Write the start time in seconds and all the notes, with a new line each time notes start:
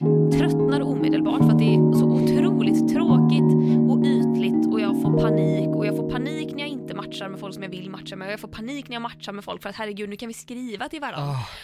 Already playing: D#3
0.06 G#4
0.32 C#4
0.59 G#4
0.74 C#4
1.01 D#4
1.28 C#4
1.40 D#3 A#3
1.67 F#4
1.95 A#3
2.23 F#4
2.37 C#4
2.66 D#4
2.95 C#4
3.08 D#3 A#3
3.38 F#4
3.69 A#3
4.02 F#4
4.20 C#4
4.54 D#4
4.89 C#4
5.05 D#3 D#4
5.09 F#4
5.13 A#4 D#5